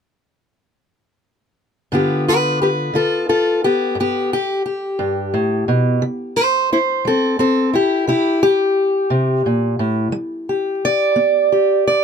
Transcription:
steel-string acoustic guitar
1.92 G2 D3 B3 F4 G4
2.28 G4 B4
2.62 G4 B4
2.94 D3 F4 A4
3.29 F4 A4
3.64 B3 G4
3.95 G2
4.00 B3 G4
4.33 G4
4.66 G4
4.99 G2
5.34 A2
5.68 B2
6.02 C3
6.36 E4 C5
6.72 E4 C5
7.05 G3 C4 A4
7.39 C4 A4
7.74 E4 G4
8.07 C3 E4 G4
8.43 G4
9.10 C3
9.46 A#2
9.79 A2
10.12 G3
10.49 G4
10.85 D5
11.16 B3
11.52 G4
11.87 D5

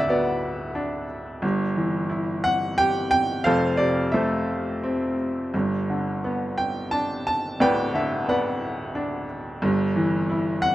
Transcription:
upright piano
Already playing: D1 D2 D3 B3 D4 B4 D5 F#5 G5
0.00 E5
0.09 B3 F#4 B4 D5
0.75 D4
1.42 G1 G2
1.76 E3
2.09 E4
2.44 F#5
2.78 G4 G5
3.11 G5
3.44 F1 F2 A4 C5 F5
3.77 C3 D5
4.12 A3 A4 C5 E5
4.83 C4
5.54 G1 G2
5.90 D3
6.24 B3
6.58 G5
6.91 D4 A5
7.27 A5
7.60 D1 D2 B4 D5 G5
7.94 D3 E5
8.27 B3 B4 D5 F#5
8.95 D4
9.62 G1 G2
9.96 E3
10.29 E4
10.62 F#5

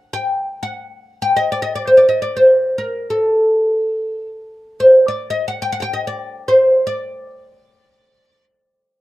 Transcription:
oud
Already playing: F#5
0.13 G5
0.63 F#5
1.22 G5
1.37 D#5
1.52 D5
1.62 D#5
1.75 D5
1.87 C5
1.97 D5
2.09 D#5
2.22 D5
2.37 C5
2.78 A#4
3.10 A4
4.80 C5
5.08 D5
5.30 D#5
5.48 F#5
5.62 G5
5.72 F#5
5.80 F#5 G5
5.93 D#5
6.07 D5
6.48 C5
6.87 D5

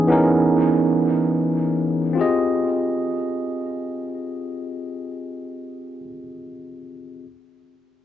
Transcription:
tine electric piano
Already playing: E3 B3 C#4 D#4 G#4
0.07 E3 B3 C#4 D#4
0.12 A#4
2.13 C4 F4
2.18 G4 G#4 D#5

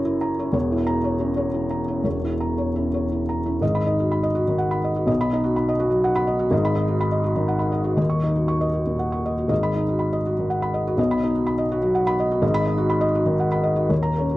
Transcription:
felt piano
Already playing: F#1 F#2 C#4 E4 C#5 A#5
0.05 E4
0.21 A#5
0.39 C#4 E4
0.53 E1 E2 C#5
0.72 E4
0.87 A#5
1.04 C#5
1.20 C#4 E4
1.37 C#5
1.54 E4
1.71 A#5
1.88 C#4 E4
2.04 E1 E2 C#5
2.24 E4
2.40 A#5
2.58 C#5
2.75 C#4 E4
2.94 C#5
3.12 E4
3.29 A#5
3.46 C#4 E4
3.61 G#1 G#2 D#5
3.75 B5
3.86 D#4 D#5
4.00 F#4
4.11 B5
4.23 D#5
4.35 F#4
4.48 D#3
4.58 F#5
4.71 B5
4.84 D#5
4.96 F#4
5.06 B1 B2 D#5
5.21 B5
5.33 D#4 D#5
5.44 F#4
5.56 B5
5.69 D#5
5.79 F#4
5.90 F#3
6.04 F#5
6.16 B5
6.27 D#5
6.39 F#4
6.51 G#1 G#2 D#5
6.65 B5
6.75 D#4 D#5
6.88 F#4
7.01 B5
7.12 D#5
7.24 F#4
7.36 D#3
7.48 F#5
7.59 B5
7.72 D#5
7.84 F#4
7.96 D#1 D#2 D#5
8.10 C#6
8.23 D#4 D#5
8.36 F#4
8.48 C#6
8.61 D#5
8.74 F#4
8.87 A#2
8.99 F#5
9.12 C#6
9.26 D#5
9.38 F#4
9.48 G#1 G#2 D#5
9.63 B5
9.75 D#4 D#5
9.89 F#4
9.99 B5
10.13 D#5
10.26 F#4
10.39 D#3
10.50 F#5
10.62 B5
10.74 D#5
10.87 F#4
10.97 B1 B2 D#5
11.11 B5
11.24 D#4 D#5
11.35 F#4
11.47 B5
11.58 D#5
11.71 F#4
11.82 F#3
11.95 F#5
12.07 B5
12.20 D#5
12.31 F#4
12.42 G#1 G#2 D#5
12.54 B5
12.67 D#4 D#5
12.78 F#4
12.90 B5
13.01 D#5
13.15 F#4
13.26 D#3
13.40 F#5
13.52 B5
13.63 D#5
13.76 F#4
13.89 D#1 D#2 C#5
14.03 A#5
14.18 C#4 C#5
14.31 F#4

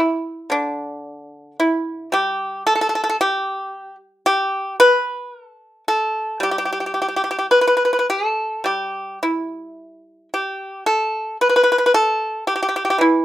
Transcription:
pipa
0.00 E4
0.50 D3 D4
1.60 E4
2.12 G3 G4
2.67 A4
2.75 A4
2.81 A4
2.89 A4
2.95 A4
3.04 A4
3.09 A4
3.21 G4
4.26 G4
4.80 B4
5.34 A#4
5.46 A4
5.88 A4
6.40 G3 G4
6.51 G4
6.58 G4
6.65 G4
6.72 G4
6.80 G4
6.86 G4
6.94 G4
7.02 G4
7.08 G4
7.16 G4
7.31 G4
7.39 G4
7.51 B4
7.61 B4
7.67 B4
7.77 B4
7.85 B4
7.93 B4
7.99 B4
8.10 A4
8.64 G3 G4
9.23 E4
10.34 G4
10.86 A4
11.41 B4
11.49 B4
11.56 B4
11.63 B4
11.72 B4
11.78 B4
11.86 B4
11.94 A4
12.47 G4
12.56 G4
12.63 G4
12.69 G4
12.76 G4
12.85 G4
12.90 G4
12.98 E3 E4

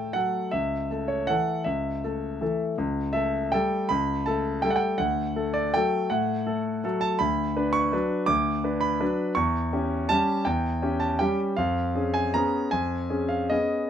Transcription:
grand piano
Already playing: A2 A3 A4 G5 A5
0.13 F#3 A3 A4 F#5
0.51 C#2 E5
0.90 A3 A4
1.08 C#5
1.27 E3 A3 A4 F#5
1.64 C#2 E5
2.04 A3 A4
2.41 E3 A3 A4
2.78 C#2
3.13 A3 A4 E5
3.52 G3 A3 A4 G5
3.89 C#2 B5
4.26 A3 A4 A5
4.62 G3 A3 A4 G5
4.70 F#5
4.76 G5
4.98 D2 F#5
5.36 A3 A4
5.54 D5
5.74 F#3 A3 A4 G5
6.10 A2 F#5
6.46 A3 A4
6.84 F#3 A3 A4
7.01 A5
7.19 D2 B5
7.56 D4 B4
7.73 C#6
7.92 F#3 D4 B4
8.26 D2 D6
8.64 D4 B4
8.81 B5
9.00 F#3 D4 B4
9.35 E2 C#6
9.73 C#4 G4
10.09 G3 C#4 G4 A5
10.45 E2 G5
10.82 C#4 G4
11.00 A5
11.19 G3 C#4 G4 G5
11.57 F2 F5
11.95 C#4 G#4
12.14 G#5
12.34 B3 C#4 G#4 A#5
12.71 F2 G#5
13.10 C#4 G#4
13.29 F5
13.50 B3 C#4 G#4 D#5

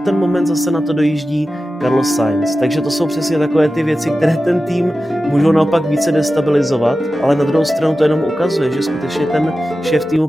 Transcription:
nylon-string guitar
Already playing: D3
0.05 F3
0.40 D4
0.74 D5
1.12 D4
1.47 F3
1.80 D3
1.96 D4
2.10 F4
2.26 D5
2.42 E5
2.58 D5
2.75 F4
2.90 G4
3.04 F4
3.20 E4
3.35 F4
3.50 D4
3.64 A#2
3.78 D4
3.95 F4
4.08 D5
4.22 E5
4.35 D5
4.52 F4
4.66 G4
4.80 F4
4.94 E4
5.10 F4
5.24 D4
5.38 G2
5.53 D4
5.67 A#4
5.84 D5
5.97 E5
6.12 D5
6.28 A#4
6.42 C5
6.57 A#4
6.69 A4
6.85 A#4
7.00 D4
7.12 F2
7.28 D4
7.42 A4
7.55 D5
7.69 E5
7.83 D5
7.99 A4
8.15 A#4
8.29 A4
8.43 G4
8.56 A4
8.72 D4
8.86 F2
9.02 F4
9.15 A4
9.30 F5
9.44 G5
9.56 F5
9.70 A4
9.85 B4
10.00 A4

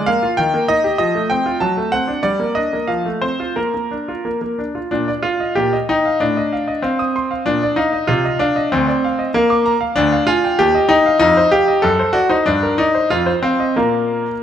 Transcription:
grand piano
0.06 A#3 F5
0.23 F4
0.37 D#3 G5
0.54 A#3
0.68 D#4 D#5
0.84 G4
0.98 F3 D#5
1.15 A3
1.30 C4 G5
1.46 F4
1.60 F#3 A5
1.77 A3
1.92 C4 F#5
2.08 D4
2.23 G3 D5
2.40 A#3
2.55 D4 D#5
2.73 A#3
2.87 F3 F5
3.05 A3
3.22 C4 C5
3.40 F4
3.56 A#3 A#4
3.74 A#3
3.91 D4
4.08 F4
4.25 A#3
4.41 A#3
4.58 D4
4.75 F4
4.91 A#2 D4
5.08 D5
5.22 F4 F5
5.40 D#5
5.55 A#2 G4
5.73 D#5
5.89 D#4 G5
6.06 F5
6.20 A2 D4
6.37 D#5
6.53 F5
6.68 D#5
6.82 C4 F5
6.99 D#6
7.16 C6
7.31 F5
7.46 A#2 D4
7.63 D5
7.76 D#4 F5
7.93 D#5
8.07 C3 F4
8.25 D#5
8.39 D4 F5
8.56 D#5
8.72 D2 C4
8.88 D5
9.04 F5
9.19 D#5
9.34 A#3 F5
9.50 D6
9.66 A#5
9.81 F5
9.96 D2 D4
10.12 F5
10.27 F4 G#5
10.45 G5
10.59 D#2 G4
10.75 D#5
10.89 D#4 G5
11.06 F5
11.19 F2 D#4
11.37 C5
11.52 G4 F5
11.68 D#5
11.82 F#2 A4
11.99 C5
12.13 F#4 D5
12.29 D#4 C5
12.46 G2 D4
12.63 A#4
12.78 D#4 D5
12.95 C5
13.10 F2 F4
13.26 C5
13.43 C4 F5
13.60 D#5
13.76 A#2 A#3 F5 A#5

